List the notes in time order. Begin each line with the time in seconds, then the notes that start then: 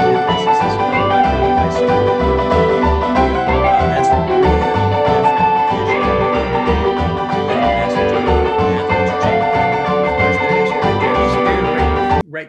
Already playing: B2 D3 F#3 C4 D4 F#4
0.00 A4
0.14 D4 A4 D5 F#5, muted upright bass stroke
0.18 C4
0.27 D3 F#3 C4 D4 A4 D5 E5 B5
0.32 A4
0.46 D4 A4 D5 F#5 A5, muted upright bass stroke
0.50 C4
0.59 G1 G2 D3 G3 B3 D4 G4 B4 D5 G5
0.78 G3 B3 D4 G4 B4 D5 G5, muted upright bass stroke
0.92 G1 G3 B3 D4 G4 B4 D5 G5
1.10 G3 B3 D4 G4 B4 D5 G5
1.23 C2 G2 D3 G3 B3 D4 G4 B4 D5 E5 G5
1.42 G3 B3 D4 G4 B4 D5 G5, muted upright bass stroke
1.55 E2 G3 B3 D4 G4 B4 D5 E5 G5
1.74 G3 B3 D4 G4 B4 D5 E5, muted upright bass stroke
1.86 G1 G2 D3 G3 B3 D4 G4 B4 D5 G5
2.06 G3 B3 D4 G4 B4 D5 G5, muted upright bass stroke
2.19 C2 G3 B3 D4 G4 B4 D5 E5
2.37 G3 B3 D4 G4 B4 D5 E5, muted upright bass stroke
2.50 E2 G2 D3 G3 B3 D4 G4 B4 D5 E5
2.69 D4 G4 B4 D5 E5, muted upright bass stroke
2.73 G3 B3
2.81 D2 G3 B3 B4 D5 A5
2.86 D4 G4
3.01 B3 D4 G4 B4 D5 E5, muted upright bass stroke
3.05 G3
3.15 C2 C3 G3 C4 E4 G4 C5 E5 G5
3.33 C4 E4 G4 C5 E5 F#5, muted upright bass stroke
3.47 C2 G3 C4 E4 G4 C5 D5 E5 A5
3.64 C4 E4 G4 C5 E5 G5, muted upright bass stroke
3.77 E2 C3 G3 C4 E4 G4 C5 E5 F#5
3.96 C4 E4 G4 C5 E5 G5, muted upright bass stroke
4.09 E2 G3 C4 E4 G4 C5 E5 A5
4.28 E4 F#4 G4 C5 E5 G5, muted upright bass stroke
4.32 C4
4.43 D2 D3 F#3 C4 D4 A4 D5 F#5 A5
4.61 C4 D4 A4 D5 F#5 A5, muted upright bass stroke
4.74 G2 F#3 C4 D4 A4 D5 F#5 A5
4.91 C4 D4 A4 D5 F#5 A5, muted upright bass stroke
5.05 B2 D3 F#3 C4 D4 A4 D5 E5 F#5 A5
5.24 C4 D4 A4 D5 F#5 A5, muted upright bass stroke
5.37 D3 F#3 C4 D4 A4 D5 F#5 A5
5.55 D4 A4 D5 F#5 B5, muted upright bass stroke
5.59 C4
5.67 G1 G2 D3 G3 B3 D4 D5 G5 B5
5.72 G4
5.87 B3 D4 G4 B4 D5 G5 B5, muted upright bass stroke
5.92 G3
6.01 B1 G2 D3 G3 B3 D4 G4 B4 D5 G5 B5
6.19 D4 G4 B4 D5 G5 A5, muted upright bass stroke
6.24 G3 B3
6.32 B1 G3 B3 G4 A#4 D5 G5 D6
6.37 D4 G4
6.53 G3 B3 D4 G4 A#4 D5 G5 A5, muted upright bass stroke
6.66 D2 G2 D3 G3 B3 D4 G4 A#4 D5 G5 B5
6.84 B3 D4 G4 D5 G5 B5
6.88 G3
6.97 E2 G2 D3 G3 B3 D4 G4 D5 G5 B5
7.17 G3 B3 D4 G4 D5 G5 B5, muted upright bass stroke
7.29 B1 G2 D3 G3 B3 D5 G5 B5
7.33 D4 G4
7.48 G1 G3 B3 D4 G4 D5 F5 G5 B5
7.62 B1 G3 B3 D4 D5 F5 G5 B5
7.66 G4
7.81 B3 D4 G4 B4 D5 G5 B5, muted upright bass stroke
7.85 G3
7.93 D2 G2 D3 G3 B3 D4 G4 B4 D5 G5 B5
8.12 E2 G3 B3 D4 G4 A#4 D5 G5 D6
8.26 D2 D3 F#3 C4 D4 F#4 A4 A#4 D5 F#5 A5
8.44 C4 D4 A4 D5 F#5 A5
8.58 F#2 D3 F#3 C4 D4 A4 D5 F#5 C6
8.76 C4 D4 A4 D5 F#5 B5, muted upright bass stroke
8.89 F#2 F#3 C4 D4 A4 C5 D5 F#5 A5
9.08 C4 D4 A4 D5 F#5 B5, muted upright bass stroke
9.21 A2 D3 F#3 C4 D4 A4 D5 F5 F#5 A5
9.41 C4 D4 A4 D5 F#5 A5, muted upright bass stroke
9.53 B2 D3 F#3 C4 D4 A4 D5 F#5 A5
9.72 C4 D4 A4 D5 F#5 A5, muted upright bass stroke
9.85 F#2 D3 F#3 C4 D4 A4 D5 F#5 C6
10.03 D2 D4 A4 C5 D5 F#5 A5
10.08 C4
10.17 F#2 F#3 C4 D4 A4 C5 D5 F#5 C6
10.35 D4 A4 C5 D5 F#5, muted upright bass stroke
10.40 C4 A5
10.49 A2 D3 F#3 C4 D4 A4 D5 F#5 A5
10.68 F#2 C4 D4 A4 D5 F#5 A5
10.81 G1 G2 D3 G3 B3 D4 G4 D5 G5 B5
11.00 G3 B3 D4 G4 B4 D5 G5 A5, muted upright bass stroke
11.14 B1 G2 D3 G3 B3 D4 G4 B4 D5 G5 B5
11.33 G3 B3 D4 G4 B4 D5 G5 B5, muted upright bass stroke
11.45 B1 G3 B3 D4 G4 A#4 D5 G5 D6
11.64 G3 B3 D4 G4 A#4 D5 G5 B5, muted upright bass stroke
11.78 D2 G2 D3 G3 B3 D4 G4 A#4 D5 G5 B5
11.96 G3 B3 D4 G4 D5 G5 B5, muted upright bass stroke
12.09 E2 G2 D3 G3 B3 D4 G4 D5 G5 A5